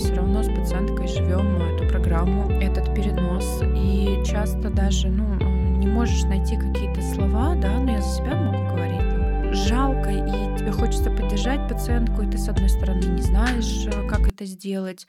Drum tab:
HH |--------|--------|--------|--------|
CP |--------|--------|--------|--------|
BD |--------|--------|--------|--------|

HH |--------|--------|--------|x-x-xxxx|
CP |--------|--------|--------|----x---|
BD |--------|--------|--------|o--o---o|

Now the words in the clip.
все равно с пациенткой живем эту программу, этот перенос. И часто даже, ну, э, не можешь найти какие-то слова, да, но я за себя могу говорить, там, жалко, и тебе хочется поддержать пациентку, и ты, с одной стороны, не знаешь, э, как это сделать.